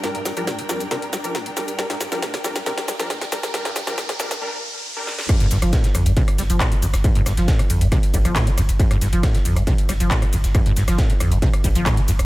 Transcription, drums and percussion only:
0.04 snare, closed hi-hat, shaker
0.15 closed hi-hat
0.25 snare, open hi-hat, shaker
0.37 closed hi-hat, shaker
0.47 snare, closed hi-hat, shaker
0.59 closed hi-hat
0.69 snare, open hi-hat, shaker
0.80 closed hi-hat, shaker
0.91 snare, closed hi-hat, shaker
1.02 closed hi-hat
1.13 snare, open hi-hat, shaker
1.24 closed hi-hat, shaker
1.35 snare, closed hi-hat, shaker
1.46 closed hi-hat
1.57 snare, open hi-hat, shaker
1.68 closed hi-hat, shaker
1.79 snare, closed hi-hat, shaker
1.90 snare, closed hi-hat
2.01 snare, open hi-hat, shaker
2.12 snare, closed hi-hat, shaker
2.22 snare, closed hi-hat, shaker
2.34 snare, closed hi-hat
2.44 snare, open hi-hat, shaker
2.56 snare, closed hi-hat, shaker
2.66 snare, closed hi-hat, shaker
2.78 snare, closed hi-hat
2.88 snare, open hi-hat, shaker
3.00 snare, closed hi-hat, shaker
3.10 snare, closed hi-hat, shaker
3.21 snare, closed hi-hat
3.32 snare, open hi-hat, shaker
3.43 snare, closed hi-hat, shaker
3.54 snare, closed hi-hat, shaker
3.65 snare, closed hi-hat
3.76 snare, open hi-hat, shaker
3.87 snare, closed hi-hat, shaker
3.98 snare, closed hi-hat, shaker
4.09 snare, closed hi-hat
4.20 snare, open hi-hat, shaker
4.31 snare, closed hi-hat, shaker
5.07 snare
5.19 snare
5.29 kick, cross-stick, closed hi-hat, crash, ride, shaker
5.40 closed hi-hat, ride
5.51 snare, open hi-hat, ride, shaker
5.62 cross-stick, closed hi-hat, shaker
5.73 kick, snare, closed hi-hat, ride, shaker
5.84 snare, closed hi-hat
5.95 cross-stick, open hi-hat, ride, shaker
6.06 closed hi-hat, shaker
6.17 kick, closed hi-hat, ride, shaker
6.28 cross-stick, closed hi-hat, ride
6.38 snare, open hi-hat, ride, shaker
6.50 closed hi-hat, shaker
6.60 kick, cross-stick, snare, clap, closed hi-hat, ride, shaker
6.72 closed hi-hat
6.82 open hi-hat, ride, shaker
6.94 cross-stick, snare, closed hi-hat, shaker
7.04 kick, closed hi-hat, ride, shaker
7.15 closed hi-hat, ride
7.26 cross-stick, snare, open hi-hat, ride, shaker
7.37 snare, closed hi-hat, shaker
7.48 kick, snare, closed hi-hat, ride, shaker
7.59 cross-stick, closed hi-hat
7.70 open hi-hat, ride, shaker
7.81 closed hi-hat, shaker
7.92 kick, cross-stick, closed hi-hat, ride, shaker
8.03 closed hi-hat
8.14 kick, open hi-hat, ride, shaker
8.25 cross-stick, closed hi-hat, ride, shaker
8.36 kick, snare, clap, closed hi-hat, ride, shaker
8.47 closed hi-hat
8.58 cross-stick, open hi-hat, ride, shaker
8.69 closed hi-hat, shaker
8.80 kick, closed hi-hat, ride, shaker
8.91 cross-stick, closed hi-hat, ride
9.01 snare, open hi-hat, ride, shaker
9.13 closed hi-hat, shaker
9.23 kick, cross-stick, snare, closed hi-hat, ride, shaker
9.35 snare, closed hi-hat
9.45 open hi-hat, ride, shaker
9.56 cross-stick, closed hi-hat, shaker
9.67 kick, closed hi-hat, ride, shaker
9.78 closed hi-hat, ride
9.89 cross-stick, snare, open hi-hat, ride, shaker
10.00 closed hi-hat, shaker
10.11 kick, snare, clap, closed hi-hat, ride, shaker
10.22 cross-stick, closed hi-hat
10.33 open hi-hat, ride, shaker
10.44 snare, closed hi-hat, shaker
10.55 kick, cross-stick, closed hi-hat, ride, shaker
10.66 closed hi-hat, ride
10.77 snare, open hi-hat, ride, shaker
10.88 cross-stick, snare, closed hi-hat, shaker
10.98 kick, snare, closed hi-hat, ride, shaker
11.10 closed hi-hat
11.20 cross-stick, open hi-hat, ride, shaker
11.32 closed hi-hat, shaker
11.42 kick, closed hi-hat, ride, shaker
11.53 cross-stick, closed hi-hat
11.64 kick, open hi-hat, ride, shaker
11.75 closed hi-hat, ride, shaker
11.86 kick, cross-stick, snare, clap, closed hi-hat, ride, shaker
11.97 closed hi-hat
12.08 open hi-hat, ride, shaker
12.19 cross-stick, closed hi-hat, shaker

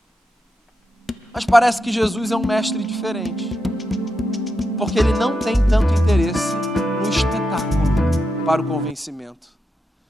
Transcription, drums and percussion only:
0.68 shaker
0.82 shaker
1.09 muted conga, shaker
1.22 shaker
1.36 high conga, shaker
1.48 muted conga, high conga, low conga
1.63 shaker
1.76 shaker
1.91 shaker
2.02 muted conga, high conga, low conga
2.18 shaker
2.30 shaker
2.44 high conga, low conga, shaker
2.72 shaker
2.84 shaker
2.99 shaker
3.25 muted conga, shaker
3.38 shaker
3.51 high conga, shaker
3.65 muted conga, high conga, low conga
3.80 shaker
3.91 low conga, shaker
4.07 shaker
4.19 high conga
4.34 shaker
4.47 shaker
4.59 high conga, shaker
4.88 low conga, shaker
5.01 shaker
5.15 shaker
5.41 muted conga, shaker
5.55 shaker
5.68 high conga, shaker
5.80 muted conga, high conga, low conga
5.96 shaker
6.09 shaker
6.23 shaker
6.36 muted conga, high conga, low conga
6.50 shaker
6.63 shaker
6.76 high conga, low conga, shaker
7.04 shaker
7.17 shaker
7.32 shaker
7.58 muted conga, shaker
7.72 shaker
7.85 high conga, shaker
7.97 muted conga, high conga, low conga
8.13 shaker

